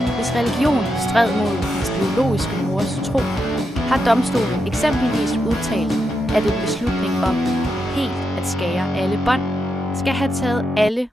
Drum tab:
CC |----------------|x---------------|----------------|----------------|
RD |x-x-x-x-x-x-----|----------------|----------------|----------------|
HH |----------------|----o---o---o---|o---o---o---o---|o---o---o---o---|
SD |----o----o--o-o-|---oo-------o---|----o-------o---|---oo-------o---|
BD |o-----o---------|o-o-----o-------|o-o---o-o-------|o-o-----o-------|

CC |--------------x-|----------------|----------------|
RD |----------------|----------------|----------------|
HH |o---o---o---o---|----------------|----------------|
SD |---oo-------o---|----------------|----------------|
BD |o-o---o---o---o-|----------------|----------------|